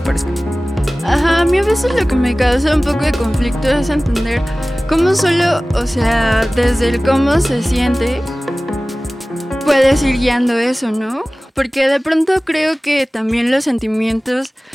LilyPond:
<<
  \new Staff \with { instrumentName = "Felt piano" } { \clef bass \time 4/4 \key f \minor \tempo 4 = 146 des8 f8 aes4. f8 des'4 | des8 f8 aes4. f8 des'4 | f,8 ees8 f4. ees8 c'4 | f,8 ees8 f4. ees8 c'4 |
des8 f8 aes4. f8 des'4 | des8 f8 aes4. f8 des'4 | <ees f aes c'>8 r2. r8 | }
  \new Staff \with { instrumentName = "808-style bass" } { \clef bass \time 4/4 \key f \minor des,4 f,16. des,16. des8 f16 des,4.~ | des,8. des,4 des,8. des,8 des16 des,8. | f,,4~ f,,16 c,16 f,,16 f,,8 c,16 f,,4. | aes,4. r16 f,,8 aes,16 f,,8 ees,,16 f,,8 f,16 |
des,4 f,16. des,16. des8 f16 des,4. | r1 | f,,4 r2. | }
  \new DrumStaff \with { instrumentName = "Drums" } \drummode { \time 4/4 <hh bd>8. hh16 r8. bd16 <hh sn>8 bd16 hh16 r16 hh16 hh8 | hh8 ss16 <hh bd>16 ss8. bd16 hh8 bd16 hh16 r16 <hh bd>16 <hho sn>16 hh16 | <hh bd>8. hh16 r8. bd16 <hh sn>8 bd16 hh16 r16 hh16 hh8 | hh8 ss16 hh16 ss8. bd16 hh8 bd16 hh16 r16 <hh bd>16 <hh sn>16 hh16 |
<hh bd>8. hh16 r8. bd16 <hh sn>8 bd16 hh16 r16 hh16 hh8 | hh8 ss16 hh16 ss4 hh8. hh16 r16 hh16 <hho sn>16 hh16 | <cymc bd>4 r4 r4 r4 | }
>>